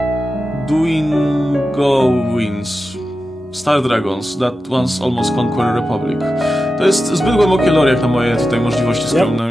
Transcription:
Already playing: B1 E5 G#5
0.33 G#3
1.12 D4 F#4 D5
1.54 C#5
2.00 F#2 D#5
2.94 F#3
3.86 C#4 F#4
4.77 F#2
5.18 D#3 A#3 C#4 G#4 G#5
5.59 F#5
6.00 D#3 A#3 C#4 G#4
6.21 E5
6.41 D#5
6.81 D#3 A#3 C#4 G#4
7.20 B1 F#5
7.59 D#3 B3 C#4 F#4 D#5
8.36 D#3 B3 C#4 F#4 C#5
8.73 D#5
9.10 D#3 B3 C#4 F#4

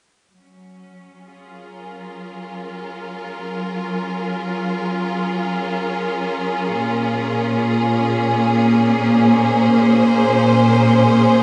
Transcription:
0.31 F#3
0.40 C#4
1.24 F4 G#4
1.51 A#4
6.79 A#2
7.09 A#3
9.00 C5

